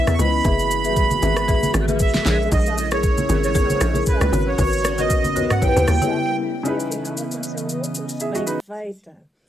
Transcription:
Already playing: E3 B3 C#4 E4 B4 E5
0.07 E2, cross-stick, high conga, shaker
0.14 C#6
0.19 C#2 E4 B4 D#5 B5, high conga, shaker
0.44 F#1 E3 G#3 F#4 G#4 B4 E5, kick, shaker
0.59 shaker
0.71 shaker
0.84 G#4 B4 E5, shaker
0.97 kick, shaker
1.11 high conga, shaker
1.22 G#1 G#4 B4 E5, low conga, shaker
1.37 cross-stick, shaker
1.48 G#4 B4 E5, kick, low conga, shaker
1.63 high conga, shaker
1.74 G#1, cross-stick, shaker
1.88 G#4 B4 E5, high conga, shaker
1.99 E5, kick, shaker
2.14 snare, high conga, shaker
2.25 A#1 C#3 C#4 E4 G#4 A#4 C#5, snare, high conga, shaker
2.52 A#1 D#5, kick, shaker
2.66 shaker
2.78 shaker
2.91 G#4 A#4 C#5, cross-stick, shaker
3.03 kick, shaker
3.18 high conga, shaker
3.29 G#1 G#4 A#4 C#5, low conga, shaker
3.44 C#5, shaker
3.55 G#4 A#4 C#5, kick, low conga, shaker
3.70 high conga, shaker
3.81 A#1, cross-stick, shaker
3.94 G#4 A#4 C#5, high conga, shaker
4.06 B4, kick, shaker
4.21 C#2, cross-stick, high conga, shaker
4.32 G#1 C#3 B3 F#4 A#4 B4 C#5, high conga, shaker
4.48 C#5
4.58 G#1 F#4 A#4 B4 C#5, kick, shaker
4.73 shaker
4.85 cross-stick, shaker
4.98 F#4 A#4 B4 C#5 D#5, high conga, shaker
5.10 kick, shaker
5.24 high conga, shaker
5.36 B1 F#4 A#4 B4 C#5, low conga, shaker
5.50 F#5, cross-stick, mid tom, shaker
5.61 C#3 G3 E4 G4 B4 C#5 G5, kick, low conga, shaker
5.76 D#2, high conga, shaker
5.88 D#2, cross-stick, shaker
6.01 E4 G4 B4 C#5, high conga, shaker
6.63 C#3 E3 B3 C#4 D#4 E4 D#5, shaker
6.68 B4
6.80 shaker
6.92 shaker
7.05 shaker
7.17 shaker
7.31 shaker
7.43 shaker
7.57 shaker
7.69 shaker
7.84 shaker
7.95 shaker
8.09 shaker
8.20 G#4 E5, shaker
8.35 F#4 D#5, shaker
8.47 D#4 B4, shaker

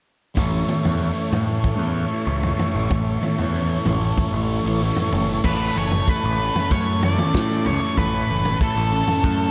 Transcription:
0.35 A1 A2 E3 A3 C#4 E4 C#5, kick, floor tom
0.68 A2 E3 A3, mid tom
0.83 E2 E3 A3, floor tom
0.98 A2 E3 A3
1.31 A2 E3 A3, floor tom
1.46 E3 A3
1.64 kick, floor tom
1.79 E2 E3 A3
2.11 E3 A3
2.26 C#2 A2 E3 A3
2.43 floor tom
2.58 A2 E3 A3, floor tom
2.74 A1 E3 A3
2.90 A1 A2 E3 A3, kick, floor tom
3.21 A2 E3 A3, mid tom
3.38 E2 E3 A3, floor tom
3.54 A2 E3 A3
3.85 A1 A2 E3 A3, floor tom
4.01 E3 A3
4.17 kick, floor tom
4.33 A1 E3 A3
4.65 A1 E3 A3
4.81 A2 E3 A3
4.96 floor tom
5.12 F#1 A2 E3 A3, floor tom
5.28 E3 A3
5.44 A1 A2 C#3 E3 A3 A4 B4, kick, floor tom, crash
5.76 F#1 E3 C#5
5.92 floor tom
6.08 A3 B4, kick
6.24 A1
6.39 C#4
6.56 floor tom
6.71 F#2 A3 C#5, kick
7.03 C#4 D5, floor tom
7.18 mid tom
7.34 A2 A4, kick, snare
7.66 C#2 E4 C#5, floor tom
7.97 A1 A2 B4, kick, floor tom
8.29 F#1 E3
8.45 floor tom
8.61 A3 A4, kick
8.76 A1
8.92 C#4
9.08 floor tom
9.24 F#2 A3, kick

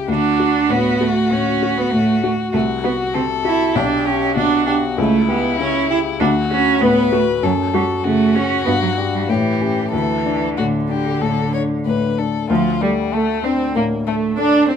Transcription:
Already playing: C#2 C#3 E4 G4
0.08 D2 D4 F#4
0.40 F#4
0.69 A2 B3
1.00 A3 F#4
1.31 A2 C#4
1.63 F#4
1.78 B3
1.92 A2 A3
2.22 A3 F#4
2.53 C2 A3 F#4
2.84 B3 F#4
3.14 C3 C4 A4
3.45 E4 F#4
3.75 B1 D4 G4
4.06 C#4 G4
4.36 B2 D4 F#4
4.66 D4 G4
4.97 C#2 A3 E4
5.29 B3 G4
5.59 C#3 C#4
5.90 E4 G4
6.20 D2 D4 F#4
6.50 C#4 F#4
6.81 A2 B3 B4
7.12 A3 F#4
7.43 F#2 F#3 A4
7.74 G3 F#4
8.04 C#3 A3 F#4
8.34 C#4 F#4
8.65 G2 B3
8.82 F#3
8.98 D4 G4
9.14 G3
9.28 A2 E3 G4
9.61 C#4 G4
9.92 D2 E3 A4
10.25 D4
10.57 A2 D3 F#4
10.89 D4 G4
11.21 A2 A4
11.54 D4 C#5
11.86 A2 B4
12.18 D4 A4
12.50 D2 F3 F4
12.81 G3 A3
13.13 A3 A4
13.43 C4 D4
13.75 A2 A#3
14.07 A3
14.37 D4 A4
14.68 C4 D4

